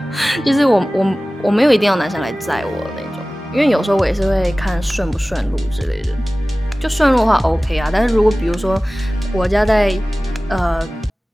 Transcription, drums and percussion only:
3.99 kick, closed hi-hat
4.22 closed hi-hat
4.45 closed hi-hat
4.67 closed hi-hat
4.90 finger snap, closed hi-hat
5.13 kick, closed hi-hat
5.35 closed hi-hat
5.58 closed hi-hat
5.81 kick, closed hi-hat
6.04 closed hi-hat
6.26 closed hi-hat
6.49 closed hi-hat
6.72 finger snap, closed hi-hat
6.95 closed hi-hat
7.17 closed hi-hat
7.40 kick, closed hi-hat
7.63 kick, closed hi-hat
7.86 closed hi-hat
8.08 closed hi-hat
8.31 closed hi-hat
8.54 finger snap, closed hi-hat
8.76 kick, closed hi-hat
8.99 closed hi-hat
9.22 closed hi-hat
9.45 kick, closed hi-hat
9.67 closed hi-hat
9.90 closed hi-hat
10.13 closed hi-hat
10.24 closed hi-hat
10.36 finger snap, closed hi-hat
10.58 kick, closed hi-hat
10.81 closed hi-hat
11.03 kick, closed hi-hat

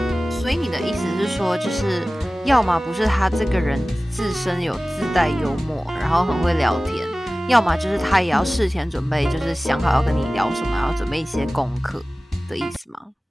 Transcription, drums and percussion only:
0.09 ride
0.37 kick
0.52 hi-hat pedal, ride
0.66 snare
0.79 snare, ride
0.93 ride
1.08 snare
1.22 snare
1.36 hi-hat pedal, ride
1.64 snare, ride
1.78 ride
2.06 snare
2.20 hi-hat pedal, ride
2.47 kick, ride
2.62 ride
3.05 hi-hat pedal, ride
3.31 snare, ride
3.47 ride
3.75 snare
3.88 hi-hat pedal, ride
4.16 ride
4.31 ride
4.73 hi-hat pedal, ride
5.01 snare, ride
5.16 ride
5.44 snare
5.58 hi-hat pedal, ride
6.00 ride
6.28 kick
6.43 hi-hat pedal, ride
6.71 ride
6.85 ride
7.27 hi-hat pedal, ride
7.69 ride
7.97 kick
8.11 snare, hi-hat pedal, ride
8.38 kick, ride
8.53 ride
8.95 hi-hat pedal, ride
9.22 kick, ride
9.37 ride
9.79 hi-hat pedal, ride
9.94 snare
10.07 snare, ride
10.22 ride
10.50 snare
10.64 hi-hat pedal, ride
10.92 ride
11.07 ride
11.34 kick
11.48 hi-hat pedal, ride
11.76 ride
11.91 ride
12.32 hi-hat pedal, ride

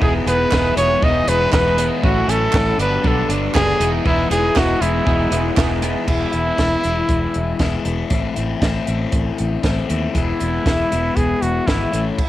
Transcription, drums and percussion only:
0.02 kick
0.27 closed hi-hat
0.52 kick, snare, clap
0.77 closed hi-hat
1.02 kick
1.28 closed hi-hat
1.53 kick, snare, clap
1.78 closed hi-hat
2.03 kick
2.29 closed hi-hat
2.53 kick, snare, clap
2.79 closed hi-hat
3.04 kick
3.30 closed hi-hat
3.55 kick, snare, clap
3.81 closed hi-hat
4.06 kick
4.31 closed hi-hat
4.56 kick, snare, clap
4.82 closed hi-hat
5.07 kick
5.32 closed hi-hat
5.57 kick, snare, clap
5.82 closed hi-hat
6.08 kick, crash
6.33 closed hi-hat
6.58 kick, snare, closed hi-hat
6.84 closed hi-hat
7.09 kick, closed hi-hat
7.34 closed hi-hat
7.59 kick, snare, closed hi-hat
7.85 closed hi-hat
8.10 kick, closed hi-hat
8.36 closed hi-hat
8.62 kick, snare, closed hi-hat
8.87 closed hi-hat
9.12 kick, closed hi-hat
9.38 closed hi-hat
9.64 kick, snare, closed hi-hat
9.90 closed hi-hat
10.15 kick, closed hi-hat
10.40 closed hi-hat
10.66 kick, snare, closed hi-hat
10.92 closed hi-hat
11.17 kick, closed hi-hat
11.42 closed hi-hat
11.67 kick, snare, closed hi-hat
11.93 closed hi-hat
12.18 kick, crash

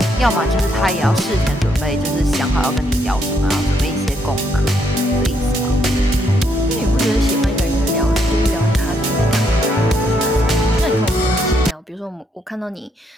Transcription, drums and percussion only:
0.01 snare, closed hi-hat
0.30 closed hi-hat
0.59 kick, closed hi-hat
0.88 closed hi-hat
1.18 snare, closed hi-hat
1.47 kick, closed hi-hat, high tom
1.62 mid tom
1.76 kick, closed hi-hat
2.05 closed hi-hat
2.33 snare, closed hi-hat
2.64 closed hi-hat
2.77 kick
2.92 kick, closed hi-hat
3.22 closed hi-hat
3.50 snare, closed hi-hat
3.79 kick, closed hi-hat
4.08 kick, closed hi-hat
4.38 closed hi-hat
4.67 snare, closed hi-hat
4.97 closed hi-hat
5.25 kick, closed hi-hat
5.55 closed hi-hat
5.84 snare, closed hi-hat
6.12 kick, closed hi-hat
6.42 kick, closed hi-hat
6.71 closed hi-hat
6.99 snare, closed hi-hat
7.29 closed hi-hat
7.44 kick
7.58 kick, closed hi-hat
7.87 closed hi-hat
8.16 snare, closed hi-hat
8.46 kick, closed hi-hat
8.75 kick, closed hi-hat
9.04 closed hi-hat
9.33 snare, closed hi-hat
9.63 closed hi-hat
9.91 kick, closed hi-hat
10.21 closed hi-hat
10.49 snare, closed hi-hat
10.78 kick, closed hi-hat
11.07 kick, closed hi-hat, crash
11.37 closed hi-hat
11.65 snare, closed hi-hat

